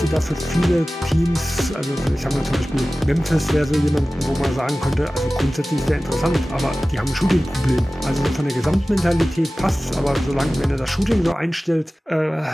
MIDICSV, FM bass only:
0, 0, Header, 1, 2, 480
1, 0, Start_track
1, 0, Tempo, 476190
1, 165, Time_signature, 4, 2, 24, 8
1, 11412, End_track
2, 0, Start_track
2, 0, Title_t, "FM bass"
2, 0, Program_c, 0, 39
2, 0, Note_on_c, 0, 38, 97
2, 149, Note_off_c, 0, 38, 0
2, 1027, Note_on_c, 0, 28, 102
2, 1350, Note_off_c, 0, 28, 0
2, 1365, Note_on_c, 0, 28, 99
2, 1724, Note_off_c, 0, 28, 0
2, 3526, Note_on_c, 0, 28, 96
2, 3750, Note_off_c, 0, 28, 0
2, 3765, Note_on_c, 0, 40, 97
2, 3990, Note_off_c, 0, 40, 0
2, 4868, Note_on_c, 0, 29, 97
2, 5190, Note_off_c, 0, 29, 0
2, 5207, Note_on_c, 0, 29, 98
2, 5565, Note_off_c, 0, 29, 0
2, 6886, Note_on_c, 0, 29, 100
2, 7245, Note_off_c, 0, 29, 0
2, 7606, Note_on_c, 0, 36, 94
2, 7830, Note_off_c, 0, 36, 0
2, 8708, Note_on_c, 0, 29, 101
2, 9030, Note_off_c, 0, 29, 0
2, 9045, Note_on_c, 0, 29, 102
2, 9405, Note_off_c, 0, 29, 0
2, 10724, Note_on_c, 0, 33, 98
2, 10949, Note_off_c, 0, 33, 0
2, 10964, Note_on_c, 0, 29, 97
2, 11189, Note_off_c, 0, 29, 0
2, 11412, End_track
0, 0, End_of_file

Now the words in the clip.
sie da für viele Teams also ich sag mal zum Beispiel, Memphis wäre so jemanden, wo man sagen könnte, also grundsätzlich ist der interessant, aber die haben ein Shooting-Problem. Also so von der Gesamtmentalität passt's, aber solange, wenn er das Shooting so einstellt, äh,